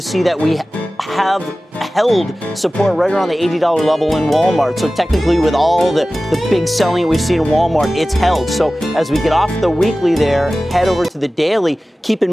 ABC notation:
X:1
M:3/4
L:1/16
Q:"Swing" 1/4=178
K:Am
V:1 name="Steel-string acoustic guitar"
z12 | z12 | z12 | z8 ^G4 |
A2 B6 c4 | A8 G4 | A2 B6 c4 | A8 G4 |
A2 B6 c4 | A8 G4 | A4 B2 c2 A2 B2 |]
V:2 name="Steel-string acoustic guitar"
[A,,E,G,CEA]2 z2 [A,,E,G,CEA] z3 [A,,E,G,CEA] z3 | [F,C_EA]2 z2 [F,CEA] z3 [F,CEA] z3 | [A,,E,G,CEA]2 z2 [A,,E,G,CEA] z3 [A,,E,G,CEA] z3 | [E,B,D^G]2 z2 [E,B,DG] z3 [E,B,DG] z3 |
[E,A,CEA]2 z2 [E,A,CEA] z3 [E,A,CEA] z3 | [D,A,DFA]2 z2 [D,A,DFA] z3 [D,A,DFA] z3 | [E,A,CEA]2 z2 [E,A,CEA] z3 [E,A,CEA] z3 | [E,A,CEA]2 z2 [E,A,CEA] z3 [E,A,CEA] z3 |
[D,A,DFA]2 z2 [D,A,DFA] z3 [D,A,DFA] z3 | [E,A,CEA]2 z2 [E,A,CEA] z3 [E,A,CEA] z3 | [E,A,CEA]2 z2 [E,A,CEA] z3 [E,A,CEA] z3 |]
V:3 name="Steel-string acoustic guitar"
[A,,E,G,CEA]2 z2 [A,,E,G,CEA] z3 [A,,E,G,CEA] z3 | [F,C_EA]2 z2 [F,CEA] z3 [F,CEA] z3 | [A,,E,G,CEA]2 z2 [A,,E,G,CEA] z3 [A,,E,G,CEA] z3 | [E,B,D^GB]2 z2 [E,B,DGB] z3 [E,B,DGB] z3 |
[E,A,CEA]2 z2 [E,A,CEA] z3 [E,A,CEA] z3 | [D,A,DFA]2 z2 [D,A,DFA] z3 [D,A,DFA] z3 | [E,A,CEA]2 z2 [E,A,CEA] z3 [E,A,CEA] z3 | [E,A,CEA]2 z2 [E,A,CEA] z3 [E,A,CEA] z3 |
[D,A,DFA]2 z2 [D,A,DFA] z3 [D,A,DFA] z3 | [E,A,CEA]2 z2 [E,A,CEA] z3 [E,A,CEA] z3 | [E,A,CEA]2 z2 [E,A,CEA] z3 [E,A,CEA] z3 |]
V:4 name="Upright bass" clef=bass
z12 | z12 | z12 | z12 |
A,,,12 | D,,12 | A,,,12 | E,,,12 |
D,,12 | A,,,12 | E,,,12 |]